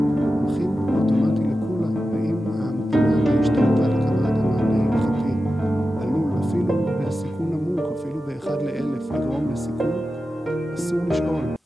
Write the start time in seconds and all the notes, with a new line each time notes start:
Already playing: G1 D2 G2 D3 G3 A3 A#3 C4 D4
0.07 D3
0.17 D4
0.21 G3 A3 A#3
0.44 D3
0.61 G3
0.77 G2
0.88 C4
0.92 A1 A2 D#3 A3
1.11 A2
1.29 A2
1.46 A2
1.62 A2
1.79 A2
1.96 A2 A3
2.13 A2
2.29 A2
2.46 A2
2.62 A2
2.78 A2
2.93 D1 D2 G3 A#3 D#4
3.13 A#2
3.26 D3 D4
3.45 A#2
3.57 F#3 A3 C4
3.62 D1 D2
3.77 A2
3.94 D3
4.11 F#3
4.25 D3 A3
4.44 F#3
4.59 A1 A2 A3
4.77 A2
4.92 G1 G2 D3 A#3
5.11 D3
5.29 G2
5.45 D3
5.59 G2 D3 A3
5.79 D3
5.96 G1 G2
6.13 D3
6.31 G2 A#2 D3 G3
6.50 D3
6.69 G2 C5
6.86 D3 A#4
7.04 G2 D4 A#4
7.40 D3
7.77 A4 A#4 D5
8.43 G3 A#4 D5
8.47 A4
8.78 A#3
9.10 D#2 A#4 D#5
9.45 A#2
9.80 D#4 F4 C5
10.46 D#3 D#4 F4 A#4
10.78 F3
11.10 D#2 G4 A#4 D#5
11.44 A#2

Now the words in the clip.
הולכים אוטומטי לקולה, ואם ההמתנה וההשתאות עד לקבלת המענה ההלכתי עלול, אפילו בסיכון נמוך, אפילו באחד לאלף, לגרום לסיכון, אסור לשאול.